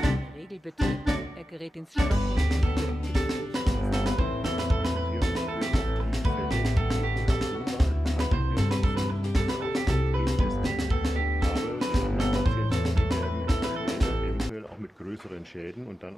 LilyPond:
<<
  \new Staff \with { instrumentName = "Clean electric guitar" } { \time 4/4 \key g \major \tempo 4 = 116 <d' g' c''>16 r4 r16 <d' g' c''>16 r16 <fis' a' d''>16 r4. <fis' a' d''>16 | b'8 g'8 a'8 r8 a'8 r16 b'8 r16 a'16 b'16 | c''8 a'16 b'16 a'16 b'16 b'8 a'16 b'16 a'16 g'16 a'8 r8 | b'8 g'8 a'8 g'8 a'8 r4 r16 b'16 |
c''8 a'16 b'16 a'16 b'16 r8 a'16 b'16 a'16 g'16 a'8 b'8 | b'8 g'8 a'8 g'8 a'8 r16 b'8 r16 a'16 b'16 | c''8 a'16 r16 a'16 b'16 b'8 a'16 b'16 a'16 r16 a'8 r8 | }
  \new Staff \with { instrumentName = "Clarinet" } { \time 4/4 \key g \major d'16 r4 r16 d'16 r16 d'16 r4. d'16 | r1 | r1 | r1 |
r1 | r1 | r1 | }
  \new Staff \with { instrumentName = "Steel-string acoustic guitar" } { \time 4/4 \key g \major << { <d g c'>16 r4 r16 <d g c'>16 r16 <fis a d'>16 r4. <fis a d'>16 | r4 b8 b16 d'16 g'8 d'8 g'8 b8 | <e a c' e'>4 a8 c'8 e'8 c'4 a8 | <a b fis'>4 b8 fis'8 g'8 fis'8 e'8 b8 |
r4 d'8 e'16 g'16 g'8 g'8 g'8 d'8 | r4 b8 d'4 d'8 g'8 b8 | r4 a8 c'8 e'8 c'8 g'4 | } \\ { r1 | g,8 d2.~ d8 | a,8 e2.~ e8 | d8 a2.~ a8 |
c8 g2.~ g8 | g,8 d2.~ d8 | a,8 e2.~ e8 | } >> }
  \new Staff \with { instrumentName = "Upright bass" } { \clef bass \time 4/4 \key g \major c,16 r4 r16 c,16 r16 d,16 r4. d,16 | g,,8 d,2 r8 g,,4 | a,,8 e,2 r8 a,,4 | d,8 a,,2 r8 d,4 |
c,8 g,2 r8 c,4 | g,,8 d,2 r8 g,,4 | a,,8 e,2 r8 a,,4 | }
  \new DrumStaff \with { instrumentName = "Drums" } \drummode { \time 4/4 <bd sn>4 r8 <bd sn>8 <bd sn>4 r8. <bd sn>16 | <cymc bd>8 sn16 sn16 bd16 sn8 sn16 <bd sn>16 sn8 sn16 <bd sn>8 sn16 sn16 | bd8 sn16 sn16 bd16 sn8. <bd sn>16 sn8 sn16 <bd sn>8. sn16 | bd8 sn16 sn16 bd16 sn8 sn16 <bd sn>16 sn8 sn16 <bd sn>8 sn16 sn16 |
bd8 sn16 sn16 bd16 sn8 sn16 <bd sn>16 sn8 sn16 <bd sn>8. sn16 | bd8 sn16 sn16 bd16 sn8. <bd sn>16 sn8 sn16 <bd sn>8 sn16 sn16 | bd8 sn16 sn16 bd16 sn8. <bd sn>16 sn8 sn16 <bd sn>8. sn16 | }
>>